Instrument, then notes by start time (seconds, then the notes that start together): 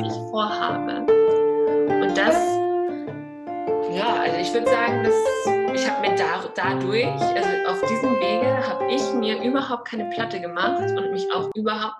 steel-string acoustic guitar
Already playing: A2 F4 A4
0.09 A#2
0.49 F4
0.69 D3 D4
1.08 A4
1.27 F3 D4
1.67 D4
1.87 D3 G4
2.09 F4
2.27 D4 F4
2.47 A#2
2.89 D4
3.07 D3 D4
3.47 F4
3.67 F3 A4
4.08 F4
4.26 D3 D4
4.66 F4 C5
4.87 A2 G4
5.06 A4
5.25 C5
5.45 A3 G4
5.68 C4
5.87 C#4
6.05 A2 G4
6.24 A4
6.63 C3
7.02 C#3
7.21 D2 F4
7.42 G4
7.83 D3 C5
8.03 C5
8.22 F4
8.41 A2 C#4
8.80 G4
9.00 A3 C#4
9.39 G4
9.58 D2
9.98 F4
10.17 D3
10.63 F4
10.78 A2 G4
11.38 D3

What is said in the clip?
ich vorhabe. Und das, ja, also ich würde sagen, dass ich habe mir da, dadurch, also auf diesem Wege, habe ich mir überhaupt keine Platte gemacht und mich auch überhaupt